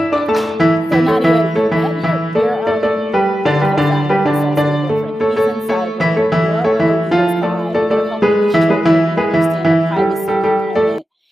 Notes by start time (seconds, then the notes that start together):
0.12 D4 D5 D6
0.28 A3 A4 A5
0.60 E3 E4 E5
0.92 E3 E4 E5
1.08 A3 A4 C#5
1.24 E3 E4 E5
1.55 A3 A4 C#5
1.71 E3 E4 E5
2.03 E3 E4 E5
2.35 A3 A4 D5
2.67 A3 A4 D5
2.83 A3 A4 D5
3.13 G3 G4 B4
3.45 D3 D4 D5
3.61 G3 G4 B4
3.77 D3 D4 D5
4.09 G3 G4 B4
4.25 D3 D4 D5
4.57 D3 D4 D5
4.89 A3 A4
5.20 A3 A4 C#5
5.36 A3 A4 C#5
5.69 A3 A4 C#5
6.00 E3 E4 E5
6.16 A3 A4 C#5
6.32 E3 E4 E5
6.64 A3 A4 C#5
6.79 E3 E4 E5
7.11 F3 F4 F5
7.43 A3 A4 D5
7.74 A3 A4 D5
7.90 A3 A4 D5
8.22 G#3 G#4 B4
8.54 E3 E4 E5
8.70 G#3 G#4 B4
8.85 E3 E4 E5
9.17 G#3 G#4 B4
9.33 E3 E4 E5
9.65 E3 E4 E5
9.96 G3 G4 A4
10.28 G3 G4 A4
10.44 G3 G4 A4
10.75 A3 A4 D5